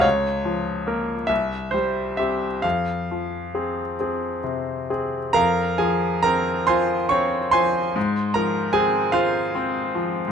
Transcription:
X:1
M:12/8
L:1/8
Q:3/8=46
K:Fm
V:1 name="Grand piano"
d3 =e c e f4- f z | [Bfb] [Aa] [Bb] [cac'] [dd'] [cac']2 [Bb] [Aa] [Fcf]3 |]
V:2 name="Grand piano"
D,, F, [B,B] C,, G, [CG] F,, F, [CA] [CA] C, [CA] | F,, F, C F C F, A,, F, C2 C F, |]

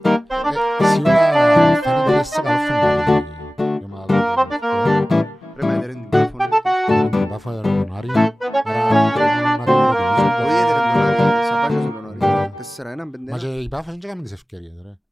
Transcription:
X:1
M:4/4
L:1/16
Q:1/4=118
K:Gm
V:1 name="Bandoneon"
[B,B]2 [Cc] [Dd] [B,B]2 [Dd]2 [=E=e]2 [Dd]4 [Cc]2 | [Dd]2 [Ee] [Dd]6 z6 z | [B,B]2 [Cc] [Dd] [B,B]2 [Dd]2 z8 | [^F^f]2 [Gg] [Aa] [Ff]2 [Aa]2 z6 z3/2 =B/2 |
[A,A]2 [=B,=B] [^C^c] [A,A]2 [Cc]2 [Dd]2 [Dd]2 [=C=c]2 [_B,_B]2- | [B,B]12 z4 | G2 z12 z2 |]
V:2 name="Nylon-string guitar"
[E,G,B,EG]2 z4 [E,G,B,EG]2 [=E,,C,=E,G,C=E]2 z2 [E,,C,E,G,CE]2 z2 | [D,A,D^F]2 z4 [D,A,DF]2 [D,A,DF]2 z2 [D,A,DF]2 z2 | [G,,D,G,B,DG]2 z4 [G,,D,G,B,DG]2 [A,,=E,G,^C=E]2 z2 [A,,E,G,CE]2 z2 | [A,,D,A,D^F]2 z4 [A,,D,A,DF]2 [G,,D,G,=B,DG]2 z2 [G,,D,G,B,DG]2 z2 |
[A,,=E,A,^C=E]2 z4 [A,,E,A,CE]2 [D,B,DG]2 z2 [D,A,D^F]2 z2 | [G,,D,G,B,DG]2 z4 [G,,D,G,B,DG]2 [G,,D,G,B,DG]2 z2 [D,A,C^F]2 z2 | [G,,D,G,B,DG]2 z12 z2 |]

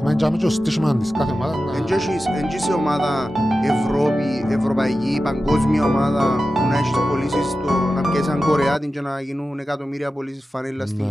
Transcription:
X:1
M:3/4
L:1/8
Q:1/4=164
K:D
V:1 name="Grand piano"
c4- c z | a2 b2 a g | f g a2 f2 | a g f2 d2- |
d4- d z | [K:Bm] b2 d'2 c' b | a b c'2 b2 | c'2 d'2 c' b |]
V:2 name="Grand piano" clef=bass
[A,,,A,,]2 [G,A,A]2 [G,A,A]2 | [F,,,F,,]2 [F,DA]2 [F,DA]2 | [F,,,F,,]2 [F,DA]2 [F,DA]2 | [D,,,D,,]2 [F,DA]2 [F,DA]2 |
[A,,,A,,]2 [F,DA]2 [F,DA]2 | [K:Bm] [D,,,D,,]2 [F,DB]2 [F,DB]2 | [B,,,,B,,,]2 [F,DB]2 [F,DB]2 | [F,,,F,,]2 [E,C^A]2 [E,CA]2 |]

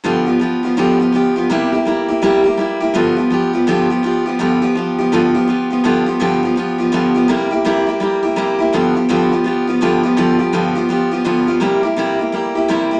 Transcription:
X:1
M:4/4
L:1/8
Q:"Swing" 1/4=166
K:Gmix
V:1 name="Steel-string acoustic guitar"
[G,,D,F,B,FG] [F,B,FG] [F,B,FG] [F,B,FG] [G,,D,F,B,FG] [F,B,FG] [F,B,FG] [F,B,FG] | [C,G,_B,EG] [B,EG] [G,B,EG] [B,EG] [C,G,B,EG] [B,EG] [G,B,EG] [B,EG] | [G,,D,F,B,FG] [F,B,FG] [F,B,FG] [F,B,FG] [G,,D,F,B,FG] [F,B,FG] [F,B,FG] [F,B,FG] | [G,,D,F,B,FG] [F,B,FG] [F,B,FG] [F,B,FG] [G,,D,F,B,FG] [F,B,FG] [F,B,FG] [F,B,FG] |
[G,,D,F,B,FG] [F,B,FG] [G,,D,F,B,FG] [F,B,FG] [F,B,FG] [F,B,FG] [G,,D,F,B,FG] [F,B,FG] | [C,G,_B,EG] [B,EG] [C,G,B,EG] [B,EG] [G,B,EG] [B,EG] [C,G,B,EG] [B,EG] | [G,,D,F,B,FG] [F,B,FG] [G,,D,F,B,FG] [F,B,FG] [F,B,FG] [F,B,FG] [G,,D,F,B,FG] [F,B,FG] | [G,,D,F,B,FG] [F,B,FG] [G,,D,F,B,FG] [F,B,FG] [F,B,FG] [F,B,FG] [G,,D,F,B,FG] [F,B,FG] |
[C,G,_B,EG] [B,EG] [C,G,B,EG] [B,EG] [G,B,EG] [B,EG] [C,G,B,EG] [B,EG] |]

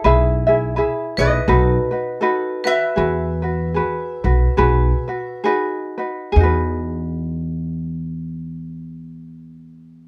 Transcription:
X:1
M:4/4
L:1/8
Q:"Swing" 1/4=72
K:E
V:1 name="Resonator guitar played with a steel bar"
z3 [Bd]4 [Be]- | [Be]6 z2 | z8 |]
V:2 name="Vibraphone"
z3 B4 B- | B6 z2 | z8 |]
V:3 name="Ukulele"
[EGBe] [EGe] [EGBe] [EG] [DFAB] [DFB] [DFAB] [FB] | [FGB] [FB] [FGB] [FB] [FGB] [FB] [DFGB] [DFB] | [DFGB]8 |]
V:4 name="Upright bass" clef=bass
B,,,3 B,,, B,,, z3 | E,,3 B,,, B,,, z3 | E,,8 |]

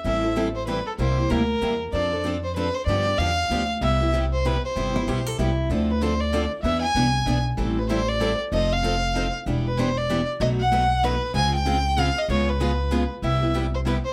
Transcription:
X:1
M:3/4
L:1/8
Q:"Swing" 1/4=191
K:C
V:1 name="Violin"
e2 z c B A | c2 _B3 z | d2 z c B c | d2 f3 z |
e2 z c B c- | c3 z3 | z B c d2 z | e ^g4 z |
z B c d2 z | _e f4 z | z B c d2 z | ^d ^f3 B2 |
_a g3 f _e | _d _c4 z | e2 z c B c |]
V:2 name="Steel-string acoustic guitar"
z6 | z6 | z6 | z6 |
z6 | z E G A E2 | z6 | z6 |
z6 | z6 | z6 | z6 |
z6 | z6 | z6 |]
V:3 name="Steel-string acoustic guitar"
[E,G,CEA] [CEA] [E,G,CEA] z [E,G,CEA] z | [C,G,_B,EG] [B,EG] [C,G,B,EG] z [C,G,B,EG] z | [F,CDA] [CDA] [F,CDA] z [F,CDA] z | [D,F,B,DG] [B,DG] [D,F,B,DG] z [D,F,B,DG] z |
[C,G,B,EG] [B,EG] [C,G,B,EG] z [C,G,B,EG] z | [C,G,B,EG] [B,EG] [C,G,B,EG] z [C,G,B,EG] z | [D,F,CDA] z [D,F,CDA] z [D,F,CDA] z | [E,B,D^G] z [E,B,DG] z [E,B,DG] z |
[E,G,CEA] z [E,G,CEA] z [E,G,CEA] z | [F,C_EA] z [F,CEA] z [F,CEA] z | [E,B,DG] z [E,B,DG] z [E,B,DG] z | [B,,^F,A,^D^F] z [B,,F,A,DF] z [B,,F,A,DF] z |
[_D,_A,CF_A] z [D,A,CFA] z [D,A,CFA] z | [_D,_A,_CF_A] z [D,A,CFA] z [D,A,CFA] z | [C,G,B,EG] [B,EG] [C,G,B,EG] z [C,G,B,EG] z |]
V:4 name="Steel-string acoustic guitar"
[E,G,CEA] z [E,G,CEA] z [E,G,CEA] z | [C,G,_B,EG] z [C,G,B,EG] z [C,G,B,EG] z | [F,CDA] z [F,CDA] z [F,CDA] z | [D,F,B,DG] z [D,F,B,DG] z [D,F,B,DG] z |
[C,G,B,EG] z [C,G,B,EG] z [C,G,B,EG] z | [C,G,B,EG] z [C,G,B,EG] z [C,G,B,EG] z | [D,F,CDA] z [D,F,CDA] z [D,F,CDA] z | [E,B,D^GB] z [E,B,DGB] z [E,B,DGB] z |
[E,G,CEA] z [E,G,CEA] z [E,G,CEA] z | [F,C_EA] z [F,CEA] z [F,CEA] z | [E,G,DEB] z [E,G,DEB] z [E,G,DEB] z | [B,,^F,A,^D^FB] z [B,,F,A,DFB] z [B,,F,A,DFB] z |
[_D,_A,CF_A] z [D,A,CFA] z [D,A,CFA] z | [_D,_A,_CF_A] z [D,A,CFA] z [D,A,CFA] z | [C,G,B,EG] z [C,G,B,EG] z [C,G,B,EG] z |]
V:5 name="Upright bass" clef=bass
A,,,6 | C,,2 D,,2 E,,2 | F,,6 | G,,2 E,,2 D,,2 |
C,,6 | G,,,2 B,,,2 C,,2 | D,,6 | E,,2 C,,2 B,,,2 |
A,,,6 | F,,,6 | E,,,6 | B,,,6 |
_D,,6 | _D,,6 | C,,6 |]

